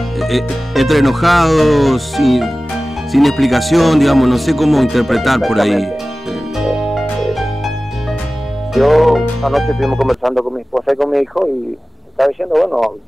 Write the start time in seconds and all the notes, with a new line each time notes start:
Already playing: A#1 A#2 F3 A#3 C4 A#4
0.21 A#3 C4 A#4 D#5
0.50 A#2 F3 A#3 C4 A#4, clap
0.76 A#1 A#3 C4 A#4 C5
1.04 F3 A#3 C4 A#4
1.31 C2
1.58 A#1 A#2 F3 A#3 C4 A#4 D#5, clap
1.86 D#2 A#3 D#4 G4 F5
2.13 D#3 A#3 D#4 G4 G5
2.41 A#3 D#4 G4 F5
2.69 D#3 A#3 D#4 G4 G5, clap
2.96 D#2 A#3 D#4 G4 G#5
3.23 D#3 A#3 D#4 G4 A#5
3.52 D#2 G5
3.78 F2 D#3 A#3 D#4 G4 C#5, clap
4.06 C#2 A#3 D#4 G4 D#5
4.34 D#2 D#3 A#3 D#4 G4
4.61 A#3 D#4 G4
4.76 D#5
4.89 D#3 A#3 D#4 G4, clap
5.16 D#2 A#3 D#4 G4 F5
5.44 D#3 A#3 D#4 G4 G5
5.99 D#3 A#3 D#4 G4
6.26 A#3 D#4 G4
6.54 G#1 G#2 D#3 G#3 C4 D#4 G#4 D#5
6.97 F5
7.09 G#3 C4 D#4 G#4, clap
7.35 G#1 G#3 C4 D#4 G#4 G5
7.64 G#5
7.91 A#1 G#3 C4 D#4 G#4
8.07 D#5
8.18 C2 G#3 C4 D#4 G#4, clap
8.47 G#1
8.72 A#1 A#2 F3 A#3 C4 A#4 D#5
9.15 F5
9.28 F3 A#3 C4 A#4, clap
9.54 A#1 A#3 C4 A#4 G5
9.82 G#5
10.09 C2 A#3 C4 A#4